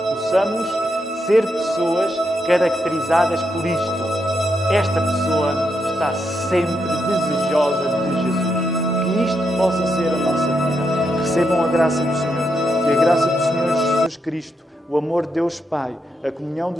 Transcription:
Already playing: ambient pad B3 E4 A4 C#5, synth texture E5
2.67 ambient pad G2
2.78 ambient pad B3
6.10 ambient pad F#3
6.96 ambient pad A4
7.04 ambient pad E4
9.56 ambient pad D3, synth texture E5

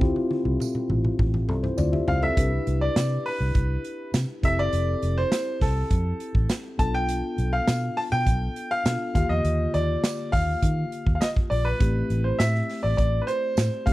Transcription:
0.00 fingered electric bass D2, tine electric piano C4 E4 F4 G4, kick, high tom
0.16 high tom
0.31 high tom
0.45 fingered electric bass C2, high tom
0.60 mid tom, tambourine
0.75 mid tom
0.90 fingered electric bass A1, mid tom
1.04 mid tom
1.19 fingered electric bass A1, kick, mid tom
1.34 mid tom
1.48 fingered electric bass C2, tine electric piano C4 A4, mid tom
1.63 tine electric piano E4 C5, mid tom
1.77 fingered electric bass D2, tine electric piano F4 D5, floor tom, tambourine
1.93 tine electric piano G4 E5, floor tom
2.07 fingered electric bass C#2, tine electric piano E4 C5, grand piano F5, floor tom
2.22 tine electric piano C4 A4, grand piano E5, floor tom
2.36 fingered electric bass C2, tine electric piano D4 E4 G4 B4, kick, closed hi-hat
2.67 fingered electric bass C2, closed hi-hat
2.81 grand piano D5
2.96 fingered electric bass C3, snare, closed hi-hat, tambourine
3.26 grand piano B4, open hi-hat
3.40 fingered electric bass C2
3.55 fingered electric bass C2, kick, closed hi-hat
3.85 closed hi-hat
4.14 fingered electric bass C3, snare, closed hi-hat, tambourine
4.43 fingered electric bass F1, tine electric piano C4 E4 G4 A4, grand piano E5, kick, closed hi-hat
4.58 fingered electric bass F#1, grand piano D5
4.73 fingered electric bass F1, closed hi-hat
5.02 fingered electric bass F1, closed hi-hat
5.18 grand piano C5
5.32 snare, closed hi-hat, tambourine
5.61 fingered electric bass C2, grand piano A4, kick, snare, open hi-hat
5.90 fingered electric bass F2, kick, closed hi-hat
6.20 closed hi-hat
6.35 fingered electric bass A1, kick
6.49 snare, closed hi-hat, tambourine
6.78 fingered electric bass B1, tine electric piano B3 D4 F4 A4, grand piano A5, kick, closed hi-hat
6.95 grand piano G5
7.09 closed hi-hat
7.38 fingered electric bass B1, closed hi-hat
7.53 grand piano F5
7.68 fingered electric bass B2, snare, closed hi-hat, tambourine
7.97 grand piano A5, open hi-hat
8.12 fingered electric bass B2, grand piano G5
8.27 fingered electric bass B1, kick, closed hi-hat
8.56 closed hi-hat
8.71 grand piano F5
8.85 fingered electric bass B2, tine electric piano B3 D4 F4 A4, snare, closed hi-hat, tambourine
9.14 fingered electric bass D#2, tine electric piano D3 A#3 F4 G4, grand piano F5, kick, closed hi-hat
9.29 fingered electric bass E2, grand piano D#5
9.44 fingered electric bass D#2, closed hi-hat
9.74 fingered electric bass D#2, grand piano D5, closed hi-hat
10.04 snare, closed hi-hat, tambourine
10.32 fingered electric bass D#2, grand piano F5, kick, open hi-hat
10.62 fingered electric bass D#3, kick, closed hi-hat
10.92 closed hi-hat
11.06 fingered electric bass D#2, kick
11.15 grand piano F5
11.21 grand piano D#5, snare, closed hi-hat, tambourine
11.36 kick
11.50 fingered electric bass A#1, grand piano D5, open hi-hat
11.65 grand piano B4
11.79 fingered electric bass A1, tine electric piano A3 C4 E4 G4, kick, closed hi-hat
12.10 fingered electric bass A1, closed hi-hat
12.24 grand piano C5
12.39 fingered electric bass A2, grand piano E5, snare, closed hi-hat, tambourine
12.55 snare
12.69 snare, open hi-hat
12.83 fingered electric bass A1, grand piano D5
12.97 fingered electric bass A1, grand piano D5, kick, closed hi-hat
13.22 grand piano B4
13.27 grand piano C5, closed hi-hat
13.57 fingered electric bass A2, snare, closed hi-hat, tambourine
13.86 fingered electric bass F1, tine electric piano A3 C4 E4 G4, grand piano F5, kick, closed hi-hat

